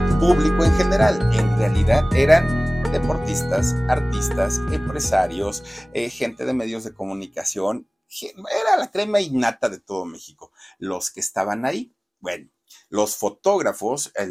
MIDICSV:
0, 0, Header, 1, 7, 480
1, 0, Start_track
1, 0, Tempo, 731707
1, 1389, Time_signature, 4, 2, 24, 8
1, 8792, End_track
2, 0, Start_track
2, 0, Title_t, "Glockenspiel"
2, 0, Program_c, 0, 9
2, 434, Note_on_c, 0, 80, 78
2, 545, Note_off_c, 0, 80, 0
2, 554, Note_on_c, 0, 80, 73
2, 665, Note_off_c, 0, 80, 0
2, 791, Note_on_c, 0, 90, 96
2, 858, Note_off_c, 0, 90, 0
2, 1275, Note_on_c, 0, 87, 97
2, 1386, Note_off_c, 0, 87, 0
2, 1874, Note_on_c, 0, 80, 75
2, 1985, Note_off_c, 0, 80, 0
2, 1995, Note_on_c, 0, 80, 86
2, 2106, Note_off_c, 0, 80, 0
2, 2236, Note_on_c, 0, 90, 105
2, 2300, Note_off_c, 0, 90, 0
2, 2707, Note_on_c, 0, 87, 93
2, 2822, Note_off_c, 0, 87, 0
2, 3314, Note_on_c, 0, 80, 89
2, 3425, Note_off_c, 0, 80, 0
2, 3433, Note_on_c, 0, 80, 80
2, 3545, Note_off_c, 0, 80, 0
2, 3679, Note_on_c, 0, 90, 106
2, 3742, Note_off_c, 0, 90, 0
2, 4147, Note_on_c, 0, 87, 101
2, 4262, Note_off_c, 0, 87, 0
2, 4752, Note_on_c, 0, 80, 86
2, 4864, Note_off_c, 0, 80, 0
2, 4875, Note_on_c, 0, 92, 105
2, 4986, Note_off_c, 0, 92, 0
2, 5106, Note_on_c, 0, 80, 101
2, 5221, Note_off_c, 0, 80, 0
2, 8792, End_track
3, 0, Start_track
3, 0, Title_t, "Synth texture"
3, 0, Program_c, 1, 99
3, 0, Note_on_c, 1, 66, 83
3, 0, Note_on_c, 1, 78, 79
3, 5239, Note_off_c, 1, 66, 0
3, 5239, Note_off_c, 1, 78, 0
3, 8792, End_track
4, 0, Start_track
4, 0, Title_t, "Clarinet"
4, 0, Program_c, 2, 71
4, 195, Note_on_c, 2, 68, 96
4, 1126, Note_off_c, 2, 68, 0
4, 1388, Note_on_c, 2, 75, 116
4, 1863, Note_on_c, 2, 71, 105
4, 1873, Note_off_c, 2, 75, 0
4, 2350, Note_on_c, 2, 70, 101
4, 2359, Note_off_c, 2, 71, 0
4, 2709, Note_off_c, 2, 70, 0
4, 2712, Note_on_c, 2, 68, 100
4, 3303, Note_on_c, 2, 71, 120
4, 3313, Note_off_c, 2, 68, 0
4, 4089, Note_off_c, 2, 71, 0
4, 4274, Note_on_c, 2, 70, 96
4, 4759, Note_on_c, 2, 68, 87
4, 4769, Note_off_c, 2, 70, 0
4, 5114, Note_off_c, 2, 68, 0
4, 8792, End_track
5, 0, Start_track
5, 0, Title_t, "Harp"
5, 0, Program_c, 3, 46
5, 0, Note_on_c, 3, 54, 90
5, 0, Note_on_c, 3, 61, 61
5, 0, Note_on_c, 3, 64, 74
5, 0, Note_on_c, 3, 70, 68
5, 185, Note_off_c, 3, 70, 0
5, 188, Note_on_c, 3, 70, 73
5, 428, Note_off_c, 3, 61, 0
5, 431, Note_on_c, 3, 61, 65
5, 665, Note_off_c, 3, 70, 0
5, 667, Note_on_c, 3, 70, 69
5, 903, Note_off_c, 3, 61, 0
5, 905, Note_on_c, 3, 61, 67
5, 1144, Note_off_c, 3, 64, 0
5, 1147, Note_on_c, 3, 64, 65
5, 1385, Note_on_c, 3, 52, 92
5, 1390, Note_on_c, 3, 68, 73
5, 1421, Note_off_c, 3, 54, 0
5, 1630, Note_on_c, 3, 59, 68
5, 1669, Note_off_c, 3, 70, 0
5, 1871, Note_on_c, 3, 63, 68
5, 2105, Note_off_c, 3, 68, 0
5, 2108, Note_on_c, 3, 68, 66
5, 2349, Note_off_c, 3, 59, 0
5, 2351, Note_on_c, 3, 59, 68
5, 2586, Note_off_c, 3, 68, 0
5, 2589, Note_on_c, 3, 68, 71
5, 2806, Note_off_c, 3, 61, 0
5, 2827, Note_off_c, 3, 59, 0
5, 2830, Note_on_c, 3, 59, 63
5, 3068, Note_off_c, 3, 63, 0
5, 3071, Note_on_c, 3, 63, 64
5, 3307, Note_off_c, 3, 52, 0
5, 3310, Note_on_c, 3, 52, 91
5, 3313, Note_off_c, 3, 68, 0
5, 3316, Note_on_c, 3, 68, 76
5, 3542, Note_off_c, 3, 59, 0
5, 3545, Note_on_c, 3, 59, 63
5, 3782, Note_off_c, 3, 63, 0
5, 3785, Note_on_c, 3, 63, 71
5, 4027, Note_off_c, 3, 68, 0
5, 4030, Note_on_c, 3, 68, 70
5, 4060, Note_off_c, 3, 64, 0
5, 4268, Note_off_c, 3, 59, 0
5, 4270, Note_on_c, 3, 59, 67
5, 4508, Note_off_c, 3, 68, 0
5, 4510, Note_on_c, 3, 68, 71
5, 4744, Note_off_c, 3, 59, 0
5, 4747, Note_on_c, 3, 59, 67
5, 4987, Note_off_c, 3, 63, 0
5, 4989, Note_on_c, 3, 63, 69
5, 7046, Note_off_c, 3, 68, 0
5, 7659, Note_off_c, 3, 52, 0
5, 8005, Note_off_c, 3, 63, 0
5, 8211, Note_off_c, 3, 59, 0
5, 8792, End_track
6, 0, Start_track
6, 0, Title_t, "Upright bass"
6, 0, Program_c, 4, 32
6, 0, Note_on_c, 4, 30, 97
6, 622, Note_off_c, 4, 30, 0
6, 788, Note_on_c, 4, 34, 104
6, 1103, Note_off_c, 4, 34, 0
6, 1146, Note_on_c, 4, 28, 93
6, 1331, Note_off_c, 4, 28, 0
6, 1387, Note_on_c, 4, 28, 102
6, 2063, Note_off_c, 4, 28, 0
6, 2106, Note_on_c, 4, 28, 77
6, 2291, Note_off_c, 4, 28, 0
6, 2345, Note_on_c, 4, 35, 89
6, 4342, Note_off_c, 4, 35, 0
6, 4508, Note_on_c, 4, 32, 93
6, 4600, Note_off_c, 4, 32, 0
6, 4629, Note_on_c, 4, 35, 100
6, 4944, Note_off_c, 4, 35, 0
6, 8792, End_track
7, 0, Start_track
7, 0, Title_t, "Drums"
7, 68, Note_on_c, 9, 46, 43
7, 68, Note_on_c, 9, 64, 64
7, 134, Note_off_c, 9, 46, 0
7, 134, Note_off_c, 9, 64, 0
7, 193, Note_on_c, 9, 82, 75
7, 258, Note_off_c, 9, 82, 0
7, 313, Note_on_c, 9, 82, 43
7, 379, Note_off_c, 9, 82, 0
7, 426, Note_on_c, 9, 46, 67
7, 427, Note_on_c, 9, 36, 116
7, 432, Note_on_c, 9, 82, 32
7, 491, Note_off_c, 9, 46, 0
7, 492, Note_off_c, 9, 36, 0
7, 498, Note_off_c, 9, 82, 0
7, 544, Note_on_c, 9, 46, 47
7, 609, Note_off_c, 9, 46, 0
7, 662, Note_on_c, 9, 64, 84
7, 667, Note_on_c, 9, 36, 57
7, 669, Note_on_c, 9, 82, 75
7, 728, Note_off_c, 9, 64, 0
7, 733, Note_off_c, 9, 36, 0
7, 735, Note_off_c, 9, 82, 0
7, 792, Note_on_c, 9, 82, 41
7, 832, Note_off_c, 9, 82, 0
7, 832, Note_on_c, 9, 82, 32
7, 873, Note_off_c, 9, 82, 0
7, 873, Note_on_c, 9, 82, 27
7, 909, Note_on_c, 9, 37, 100
7, 909, Note_on_c, 9, 46, 66
7, 916, Note_off_c, 9, 82, 0
7, 916, Note_on_c, 9, 82, 22
7, 975, Note_off_c, 9, 37, 0
7, 975, Note_off_c, 9, 46, 0
7, 981, Note_off_c, 9, 82, 0
7, 995, Note_on_c, 9, 82, 20
7, 1028, Note_on_c, 9, 46, 21
7, 1061, Note_off_c, 9, 82, 0
7, 1068, Note_off_c, 9, 46, 0
7, 1068, Note_on_c, 9, 46, 24
7, 1075, Note_on_c, 9, 82, 25
7, 1105, Note_off_c, 9, 46, 0
7, 1105, Note_on_c, 9, 46, 27
7, 1140, Note_off_c, 9, 82, 0
7, 1147, Note_off_c, 9, 46, 0
7, 1147, Note_on_c, 9, 46, 30
7, 1154, Note_on_c, 9, 82, 73
7, 1186, Note_off_c, 9, 46, 0
7, 1186, Note_on_c, 9, 46, 34
7, 1219, Note_off_c, 9, 82, 0
7, 1224, Note_off_c, 9, 46, 0
7, 1224, Note_on_c, 9, 46, 36
7, 1264, Note_on_c, 9, 64, 85
7, 1270, Note_on_c, 9, 82, 43
7, 1290, Note_off_c, 9, 46, 0
7, 1329, Note_off_c, 9, 64, 0
7, 1336, Note_off_c, 9, 82, 0
7, 1386, Note_on_c, 9, 46, 73
7, 1387, Note_on_c, 9, 36, 110
7, 1392, Note_on_c, 9, 82, 31
7, 1451, Note_off_c, 9, 46, 0
7, 1453, Note_off_c, 9, 36, 0
7, 1458, Note_off_c, 9, 82, 0
7, 1504, Note_on_c, 9, 46, 48
7, 1569, Note_off_c, 9, 46, 0
7, 1631, Note_on_c, 9, 82, 70
7, 1696, Note_off_c, 9, 82, 0
7, 1748, Note_on_c, 9, 46, 30
7, 1813, Note_off_c, 9, 46, 0
7, 1869, Note_on_c, 9, 37, 103
7, 1869, Note_on_c, 9, 46, 72
7, 1876, Note_on_c, 9, 82, 31
7, 1935, Note_off_c, 9, 37, 0
7, 1935, Note_off_c, 9, 46, 0
7, 1941, Note_off_c, 9, 82, 0
7, 1987, Note_on_c, 9, 46, 47
7, 1987, Note_on_c, 9, 64, 67
7, 2053, Note_off_c, 9, 46, 0
7, 2053, Note_off_c, 9, 64, 0
7, 2113, Note_on_c, 9, 82, 33
7, 2154, Note_off_c, 9, 82, 0
7, 2154, Note_on_c, 9, 82, 46
7, 2196, Note_off_c, 9, 82, 0
7, 2196, Note_on_c, 9, 82, 58
7, 2238, Note_off_c, 9, 82, 0
7, 2238, Note_on_c, 9, 82, 43
7, 2304, Note_off_c, 9, 82, 0
7, 2347, Note_on_c, 9, 36, 106
7, 2355, Note_on_c, 9, 82, 30
7, 2413, Note_off_c, 9, 36, 0
7, 2420, Note_off_c, 9, 82, 0
7, 2467, Note_on_c, 9, 46, 47
7, 2533, Note_off_c, 9, 46, 0
7, 2598, Note_on_c, 9, 82, 77
7, 2663, Note_off_c, 9, 82, 0
7, 2716, Note_on_c, 9, 82, 46
7, 2782, Note_off_c, 9, 82, 0
7, 2828, Note_on_c, 9, 37, 101
7, 2828, Note_on_c, 9, 46, 67
7, 2893, Note_off_c, 9, 37, 0
7, 2893, Note_off_c, 9, 46, 0
7, 2951, Note_on_c, 9, 46, 21
7, 3017, Note_off_c, 9, 46, 0
7, 3031, Note_on_c, 9, 46, 27
7, 3067, Note_on_c, 9, 36, 103
7, 3076, Note_on_c, 9, 82, 74
7, 3096, Note_off_c, 9, 46, 0
7, 3112, Note_on_c, 9, 46, 35
7, 3133, Note_off_c, 9, 36, 0
7, 3141, Note_off_c, 9, 82, 0
7, 3177, Note_off_c, 9, 46, 0
7, 3190, Note_on_c, 9, 64, 84
7, 3197, Note_on_c, 9, 82, 43
7, 3256, Note_off_c, 9, 64, 0
7, 3262, Note_off_c, 9, 82, 0
7, 3308, Note_on_c, 9, 36, 111
7, 3311, Note_on_c, 9, 46, 70
7, 3317, Note_on_c, 9, 82, 30
7, 3373, Note_off_c, 9, 36, 0
7, 3376, Note_off_c, 9, 46, 0
7, 3383, Note_off_c, 9, 82, 0
7, 3431, Note_on_c, 9, 37, 32
7, 3431, Note_on_c, 9, 46, 53
7, 3496, Note_off_c, 9, 37, 0
7, 3496, Note_off_c, 9, 46, 0
7, 3549, Note_on_c, 9, 36, 101
7, 3556, Note_on_c, 9, 82, 69
7, 3614, Note_off_c, 9, 36, 0
7, 3622, Note_off_c, 9, 82, 0
7, 3670, Note_on_c, 9, 46, 32
7, 3676, Note_on_c, 9, 82, 40
7, 3736, Note_off_c, 9, 46, 0
7, 3742, Note_off_c, 9, 82, 0
7, 3789, Note_on_c, 9, 37, 100
7, 3789, Note_on_c, 9, 46, 70
7, 3795, Note_on_c, 9, 82, 31
7, 3838, Note_off_c, 9, 82, 0
7, 3838, Note_on_c, 9, 82, 24
7, 3855, Note_off_c, 9, 37, 0
7, 3855, Note_off_c, 9, 46, 0
7, 3877, Note_off_c, 9, 82, 0
7, 3877, Note_on_c, 9, 82, 22
7, 3908, Note_on_c, 9, 46, 23
7, 3908, Note_on_c, 9, 64, 66
7, 3943, Note_off_c, 9, 82, 0
7, 3950, Note_off_c, 9, 46, 0
7, 3950, Note_on_c, 9, 46, 26
7, 3974, Note_off_c, 9, 64, 0
7, 3989, Note_off_c, 9, 46, 0
7, 3989, Note_on_c, 9, 46, 30
7, 4024, Note_off_c, 9, 46, 0
7, 4024, Note_on_c, 9, 46, 32
7, 4031, Note_on_c, 9, 82, 74
7, 4064, Note_off_c, 9, 46, 0
7, 4064, Note_on_c, 9, 46, 35
7, 4096, Note_off_c, 9, 82, 0
7, 4107, Note_off_c, 9, 46, 0
7, 4107, Note_on_c, 9, 46, 41
7, 4152, Note_on_c, 9, 82, 42
7, 4172, Note_off_c, 9, 46, 0
7, 4217, Note_off_c, 9, 82, 0
7, 4267, Note_on_c, 9, 46, 71
7, 4268, Note_on_c, 9, 36, 109
7, 4274, Note_on_c, 9, 82, 32
7, 4333, Note_off_c, 9, 46, 0
7, 4334, Note_off_c, 9, 36, 0
7, 4340, Note_off_c, 9, 82, 0
7, 4387, Note_on_c, 9, 46, 50
7, 4453, Note_off_c, 9, 46, 0
7, 4505, Note_on_c, 9, 64, 86
7, 4508, Note_on_c, 9, 36, 58
7, 4512, Note_on_c, 9, 82, 79
7, 4571, Note_off_c, 9, 64, 0
7, 4573, Note_off_c, 9, 36, 0
7, 4577, Note_off_c, 9, 82, 0
7, 4629, Note_on_c, 9, 46, 35
7, 4635, Note_on_c, 9, 82, 44
7, 4694, Note_off_c, 9, 46, 0
7, 4701, Note_off_c, 9, 82, 0
7, 4749, Note_on_c, 9, 37, 103
7, 4749, Note_on_c, 9, 46, 66
7, 4815, Note_off_c, 9, 37, 0
7, 4815, Note_off_c, 9, 46, 0
7, 4815, Note_on_c, 9, 82, 33
7, 4830, Note_on_c, 9, 46, 54
7, 4867, Note_off_c, 9, 46, 0
7, 4867, Note_on_c, 9, 46, 49
7, 4880, Note_off_c, 9, 82, 0
7, 4910, Note_off_c, 9, 46, 0
7, 4910, Note_on_c, 9, 46, 43
7, 4975, Note_off_c, 9, 46, 0
7, 4996, Note_on_c, 9, 82, 79
7, 5062, Note_off_c, 9, 82, 0
7, 5106, Note_on_c, 9, 46, 32
7, 5106, Note_on_c, 9, 64, 83
7, 5113, Note_on_c, 9, 82, 44
7, 5172, Note_off_c, 9, 46, 0
7, 5172, Note_off_c, 9, 64, 0
7, 5178, Note_off_c, 9, 82, 0
7, 8792, End_track
0, 0, End_of_file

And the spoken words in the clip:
público en general, en realidad eran deportistas, artistas, empresarios, eh, gente de medios de comunicación, era la crema innata de todo México, los que estaban ahí. Bueno, los fotógrafos